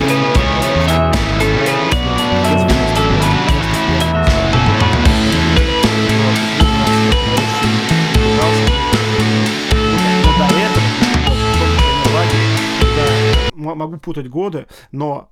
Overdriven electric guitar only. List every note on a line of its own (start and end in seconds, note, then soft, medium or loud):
0.09 0.33 C#3 medium
0.09 0.34 E3 medium
0.09 0.34 A3 medium
0.09 0.35 E4 medium
0.34 0.59 C#3 medium
0.34 0.59 E3 medium
0.34 0.59 A3 medium
0.34 0.59 E4 medium
0.60 0.95 C#3 medium
0.60 0.95 E3 medium
0.60 0.95 A3 medium
0.60 0.95 E4 medium
1.13 1.38 C#3 medium
1.13 1.38 E3 medium
1.13 1.39 A3 medium
1.13 1.39 E4 medium
1.39 1.65 C#3 medium
1.39 1.64 E3 medium
1.39 1.64 A3 medium
1.39 1.64 E4 medium
1.65 1.91 C#3 medium
1.65 1.92 E3 medium
1.65 1.92 A3 medium
1.65 1.92 E4 medium
1.91 2.17 B2 medium
1.91 2.17 F#3 medium
1.91 2.16 B3 medium
1.91 2.15 D4 medium
2.16 2.52 B2 medium
2.16 2.52 F#3 medium
2.16 2.52 B3 medium
2.16 2.51 D4 medium
2.68 2.93 B2 medium
2.68 2.94 F#3 medium
2.68 2.95 B3 medium
2.68 2.95 D4 medium
2.94 3.22 B2 medium
2.94 3.21 F#3 medium
2.94 3.21 B3 medium
2.94 3.20 D4 medium
3.21 3.48 B2 medium
3.21 3.49 F#3 medium
3.21 3.49 B3 medium
3.21 3.48 D4 medium
3.49 3.75 E3 medium
3.49 3.75 A3 medium
3.49 3.75 C#4 medium
3.49 3.74 E4 medium
3.75 4.10 E3 medium
3.75 4.09 A3 medium
3.75 4.09 C#4 medium
3.75 4.09 E4 medium
4.28 4.51 E3 medium
4.28 4.52 A3 medium
4.28 4.52 C#4 medium
4.28 4.53 E4 medium
4.53 4.78 E3 medium
4.53 4.77 A3 medium
4.53 4.77 C#4 medium
4.53 4.76 E4 medium
4.77 5.04 E3 medium
4.77 5.03 A3 medium
4.77 5.04 C#4 medium
4.77 5.04 E4 medium
5.05 5.55 A3 loud
5.05 5.32 C#4 loud
5.05 5.31 E4 loud
5.05 5.30 A4 loud
5.30 5.55 C#4 medium
5.30 5.56 E4 medium
5.30 5.57 A4 medium
5.55 6.07 A3 medium
5.55 5.85 C#4 medium
5.55 5.83 E4 medium
5.55 5.83 A4 medium
5.84 6.09 C#4 medium
5.84 6.08 E4 medium
5.84 6.10 A4 medium
6.08 6.60 A3 medium
6.08 6.36 C#4 medium
6.08 6.35 E4 medium
6.08 6.34 A4 medium
6.35 6.60 C#4 medium
6.35 6.60 E4 medium
6.35 6.62 A4 medium
6.60 7.10 A3 loud
6.60 6.89 C#4 loud
6.60 6.88 F#4 loud
6.60 6.86 A4 loud
6.87 7.11 C#4 medium
6.87 7.12 F#4 medium
6.87 7.13 A4 medium
7.10 7.62 A3 medium
7.10 7.40 C#4 medium
7.10 7.38 F#4 medium
7.10 7.38 A4 medium
7.38 7.63 C#4 medium
7.38 7.64 F#4 medium
7.38 7.63 A4 medium
7.62 8.16 A3 medium
7.62 7.91 C#4 medium
7.62 7.90 F#4 medium
7.62 7.89 A4 medium
7.89 8.16 C#4 medium
7.89 8.17 F#4 medium
7.89 8.18 A4 medium
8.16 8.68 A3 medium
8.16 8.45 D4 loud
8.16 8.44 F#4 loud
8.16 8.43 A4 medium
8.43 8.68 D4 medium
8.43 8.69 F#4 medium
8.43 8.69 A4 medium
8.68 9.20 A3 medium
8.68 8.95 D4 medium
8.68 8.94 F#4 medium
8.68 8.93 A4 medium
8.94 9.19 D4 medium
8.94 9.20 F#4 medium
8.94 9.22 A4 medium
9.20 9.73 A3 medium
9.20 9.48 D4 medium
9.20 9.48 F#4 loud
9.20 9.47 A4 medium
9.48 9.73 D4 medium
9.48 9.73 F#4 medium
9.48 9.75 A4 medium
9.74 10.26 A3 loud
9.74 10.00 D4 loud
9.74 9.99 F#4 loud
9.74 10.00 A4 loud
10.00 10.26 D4 medium
10.00 10.27 F#4 medium
10.00 10.28 A4 medium
10.27 10.75 A3 medium
10.27 10.52 D4 medium
10.27 10.51 F#4 medium
10.27 10.50 A4 medium
10.51 10.76 D4 medium
10.51 10.76 F#4 medium
10.51 10.78 A4 medium
10.76 11.27 A3 medium
10.76 11.03 D4 medium
10.76 11.02 F#4 medium
10.76 11.01 A4 medium
11.01 11.27 D4 medium
11.01 11.26 F#4 medium
11.01 11.29 A4 medium
11.28 11.79 A3 medium
11.28 11.58 C#4 loud
11.28 11.57 E4 loud
11.28 11.55 A4 loud
11.55 11.80 C#4 medium
11.55 11.81 E4 medium
11.55 11.81 A4 medium
11.80 12.31 A3 medium
11.80 12.07 C#4 medium
11.80 12.06 E4 medium
11.80 12.05 A4 medium
12.06 12.31 C#4 medium
12.06 12.33 E4 medium
12.06 12.32 A4 medium
12.32 12.81 A3 medium
12.32 12.58 C#4 medium
12.32 12.58 E4 medium
12.32 12.56 A4 medium
12.57 12.82 C#4 medium
12.57 12.84 E4 medium
12.57 12.81 A4 medium
12.83 13.32 A3 loud
12.83 13.09 C#4 loud
12.83 13.07 F#4 loud
12.83 13.07 A4 loud
13.08 13.32 C#4 medium
13.08 13.34 F#4 medium
13.08 13.33 A4 medium
13.33 13.50 A3 medium
13.33 13.50 C#4 medium
13.33 13.50 F#4 medium
13.33 13.50 A4 medium